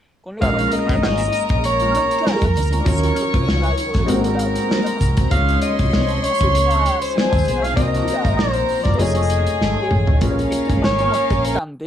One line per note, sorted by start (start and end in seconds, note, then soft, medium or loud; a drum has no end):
0.40 0.65 A#1 medium
0.40 2.82 G#3 medium
0.40 2.83 A#3 medium
0.40 2.83 C#4 soft
0.40 2.83 F4 soft
0.40 2.83 A#4 medium
0.40 2.84 A#4 medium
0.40 0.74 F5 loud
0.40 2.83 A#5 medium
0.40 kick loud
0.40 closed hi-hat medium
0.57 0.71 G#3 soft
0.57 0.72 C#4 medium
0.57 0.71 F4 medium
0.57 closed hi-hat soft
0.71 1.65 D#5 loud
0.71 muted clean electric guitar stroke soft
0.71 closed hi-hat medium
0.89 1.00 G#1 medium
0.89 kick medium
0.89 closed hi-hat soft
1.02 1.26 G#1 medium
1.02 1.18 G#3 medium
1.02 1.19 C#4 medium
1.02 1.19 F4 medium
1.02 snare loud
1.18 closed hi-hat soft
1.32 muted clean electric guitar stroke soft
1.32 closed hi-hat medium
1.49 1.96 A#1 medium
1.49 1.61 G#3 soft
1.49 1.61 C#4 soft
1.49 1.61 G#4 soft
1.49 kick medium
1.49 closed hi-hat soft
1.64 2.28 C#5 medium
1.64 muted clean electric guitar stroke soft
1.64 closed hi-hat medium
1.80 1.94 G#3 medium
1.80 1.95 C#4 medium
1.80 1.94 F4 medium
1.80 closed hi-hat soft
1.95 muted clean electric guitar stroke soft
1.95 closed hi-hat medium
2.11 muted clean electric guitar stroke soft
2.11 closed hi-hat medium
2.25 2.41 G#3 medium
2.25 2.41 C#4 medium
2.25 2.41 F4 medium
2.25 2.87 A#4 medium
2.25 snare medium
2.41 2.56 F2 medium
2.41 kick medium
2.41 closed hi-hat soft
2.55 2.79 D2 medium
2.55 muted clean electric guitar stroke soft
2.55 closed hi-hat medium
2.72 2.83 G#3 soft
2.72 2.83 C#4 soft
2.72 2.83 F4 medium
2.72 closed hi-hat soft
2.84 3.10 D#2 loud
2.84 4.06 F#3 medium
2.84 4.06 C#4 medium
2.84 4.06 D#4 medium
2.84 4.07 F4 soft
2.84 4.07 A#4 medium
2.84 4.07 C#5 medium
2.84 4.07 C#6 medium
2.84 muted clean electric guitar stroke soft
2.84 kick loud
2.84 closed hi-hat medium
2.89 3.45 A#4 medium
3.03 3.16 F#3 medium
3.03 3.17 C#4 medium
3.03 3.17 F4 medium
3.03 closed hi-hat soft
3.16 muted clean electric guitar stroke soft
3.16 closed hi-hat medium
3.33 3.47 C2 medium
3.33 muted clean electric guitar stroke soft
3.33 kick medium
3.33 closed hi-hat soft
3.47 3.71 C#2 medium
3.47 3.63 F#3 medium
3.47 3.63 C#4 medium
3.47 3.64 F4 medium
3.47 snare loud
3.63 closed hi-hat soft
3.77 muted clean electric guitar stroke soft
3.77 closed hi-hat medium
3.94 4.09 A#1 medium
3.94 4.06 F#3 soft
3.94 4.05 C#4 soft
3.94 4.05 F#4 medium
3.94 kick medium
3.94 snare soft
3.94 closed hi-hat soft
4.06 4.55 G#1 medium
4.06 5.28 G#3 medium
4.06 4.24 A#3 medium
4.06 5.28 C4 medium
4.06 4.25 C4 medium
4.06 5.29 D#4 medium
4.06 5.29 F#4 medium
4.06 4.25 F#4 medium
4.06 5.29 A#4 medium
4.06 5.30 A#4 medium
4.06 5.29 A#5 medium
4.06 closed hi-hat medium
4.24 closed hi-hat soft
4.39 muted clean electric guitar stroke soft
4.39 closed hi-hat medium
4.55 4.67 A#3 soft
4.55 4.67 C4 soft
4.55 4.67 F#4 soft
4.55 closed hi-hat medium
4.70 4.86 A#3 medium
4.70 4.86 C4 medium
4.70 4.86 F#4 medium
4.70 snare medium
4.86 closed hi-hat soft
5.01 5.25 C2 medium
5.01 muted clean electric guitar stroke soft
5.01 kick medium
5.01 closed hi-hat medium
5.17 5.29 A#3 soft
5.17 5.28 C4 soft
5.17 5.28 F#4 soft
5.17 kick medium
5.17 closed hi-hat medium
5.30 5.55 C#2 medium
5.30 7.72 G#3 medium
5.30 7.73 C#4 medium
5.30 7.73 D#4 medium
5.30 7.73 F4 medium
5.30 7.12 C#5 medium
5.30 7.74 D#5 medium
5.30 5.60 F5 loud
5.30 7.12 C6 medium
5.30 kick loud
5.30 closed hi-hat medium
5.48 5.61 F3 medium
5.48 5.62 C4 medium
5.48 5.62 D#4 medium
5.48 closed hi-hat soft
5.62 6.25 D#5 medium
5.62 muted clean electric guitar stroke soft
5.62 closed hi-hat medium
5.79 5.90 C2 medium
5.79 kick medium
5.79 closed hi-hat soft
5.93 6.17 C2 medium
5.93 6.14 F3 medium
5.93 6.14 C4 medium
5.93 6.14 D#4 medium
5.93 snare loud
6.08 closed hi-hat soft
6.24 7.01 C#5 medium
6.24 muted clean electric guitar stroke soft
6.24 closed hi-hat medium
6.41 6.87 C#2 medium
6.41 6.52 F3 soft
6.41 6.52 C4 soft
6.41 6.51 F4 medium
6.41 kick medium
6.41 closed hi-hat soft
6.55 muted clean electric guitar stroke soft
6.55 closed hi-hat medium
6.71 6.86 F3 soft
6.71 6.85 C4 medium
6.71 6.85 D#4 medium
6.71 closed hi-hat medium
6.86 muted clean electric guitar stroke soft
6.86 closed hi-hat medium
7.01 7.65 C5 medium
7.01 muted clean electric guitar stroke soft
7.01 closed hi-hat medium
7.16 7.37 F3 medium
7.16 7.37 C4 medium
7.16 7.37 D#4 medium
7.16 7.76 G#4 medium
7.16 7.76 G#5 medium
7.16 snare medium
7.33 7.43 D#2 medium
7.33 kick medium
7.33 closed hi-hat soft
7.47 7.71 B1 medium
7.47 muted clean electric guitar stroke soft
7.47 closed hi-hat medium
7.63 7.74 F3 soft
7.63 7.74 C4 soft
7.63 7.74 D#4 medium
7.63 7.76 F5 medium
7.63 closed hi-hat soft
7.76 8.00 C2 medium
7.76 8.97 A#3 medium
7.76 8.97 C4 medium
7.76 8.97 D#4 medium
7.76 8.98 F#4 soft
7.76 8.97 A#4 medium
7.76 8.98 C5 medium
7.76 8.34 D#5 loud
7.76 8.97 A#5 medium
7.76 kick loud
7.76 closed hi-hat medium
7.94 8.07 F#3 medium
7.94 8.07 A#3 medium
7.94 8.08 D#4 medium
7.94 closed hi-hat soft
8.08 muted clean electric guitar stroke soft
8.08 closed hi-hat medium
8.25 8.36 G#1 medium
8.25 muted clean electric guitar stroke soft
8.25 kick medium
8.25 closed hi-hat soft
8.37 8.62 A#1 medium
8.37 8.54 F#3 medium
8.37 8.54 A#3 medium
8.37 8.54 D#4 medium
8.37 8.82 C5 medium
8.37 snare loud
8.53 closed hi-hat soft
8.69 muted clean electric guitar stroke soft
8.69 open hi-hat soft
8.83 8.97 F#1 medium
8.83 8.96 F#3 soft
8.83 8.96 A#3 soft
8.83 8.96 F4 medium
8.83 8.97 D5 medium
8.83 kick medium
8.83 snare soft
8.83 closed hi-hat soft
8.97 9.45 F1 medium
8.97 10.19 A3 medium
8.97 10.19 D#4 medium
8.97 10.20 F4 medium
8.97 10.20 G#4 soft
8.97 10.20 G#4 medium
8.97 10.20 C#5 medium
8.97 9.86 D#5 medium
8.97 10.20 G#5 medium
8.97 closed hi-hat medium
9.15 9.28 F3 medium
9.15 9.29 A3 medium
9.15 9.29 D#4 medium
9.15 closed hi-hat soft
9.30 closed hi-hat medium
9.46 muted clean electric guitar stroke soft
9.46 closed hi-hat soft
9.60 9.73 G#1 medium
9.60 9.76 F3 medium
9.60 9.76 A3 medium
9.60 9.77 D#4 medium
9.60 snare medium
9.91 10.04 A1 medium
9.91 muted clean electric guitar stroke soft
9.91 mid tom medium
10.07 10.19 A1 medium
10.07 10.18 F3 soft
10.07 10.18 A3 soft
10.07 10.18 D#4 soft
10.07 floor tom medium
10.21 10.45 A#1 medium
10.21 10.37 G#3 medium
10.21 11.59 A#3 medium
10.21 10.37 C#4 medium
10.21 11.59 C#4 medium
10.21 10.38 F4 medium
10.21 11.59 F4 medium
10.21 11.59 G#4 medium
10.21 11.59 A#4 medium
10.21 10.30 B4 medium
10.21 11.59 F5 medium
10.21 kick loud
10.21 closed hi-hat medium
10.30 11.59 C#5 medium
10.39 closed hi-hat soft
10.52 muted clean electric guitar stroke soft
10.52 closed hi-hat medium
10.68 10.80 G#1 medium
10.68 10.80 G#3 soft
10.68 10.80 C#4 soft
10.68 10.79 G#4 medium
10.68 kick medium
10.68 closed hi-hat soft
10.83 11.07 G#1 medium
10.83 11.47 C#5 loud
10.83 muted clean electric guitar stroke soft
10.83 snare loud
10.99 11.13 G#3 soft
10.99 11.13 C#4 medium
10.99 11.13 F4 medium
10.99 closed hi-hat soft
11.14 muted clean electric guitar stroke soft
11.14 closed hi-hat medium
11.30 11.59 A#1 medium
11.30 muted clean electric guitar stroke soft
11.30 kick medium
11.30 closed hi-hat soft
11.45 11.59 A#4 medium
11.45 closed hi-hat medium